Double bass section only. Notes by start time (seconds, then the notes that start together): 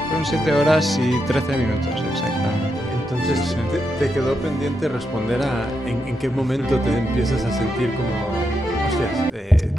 Already playing: F1
0.28 A1
0.69 G1
1.10 F1
1.51 E1
1.93 F1
2.34 G1
2.75 F1
3.17 F1
3.99 G1
4.85 C2
6.61 C2
7.04 C2
7.47 C2
7.88 C2
8.30 D2
8.72 D2
9.14 E2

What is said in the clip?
Fueron 7 horas y 13 minutos, exactamente. Entonces, sí, te, te, quedó pendiente responder a en, en qué momento te empiezas a sentir como Hostias, eh,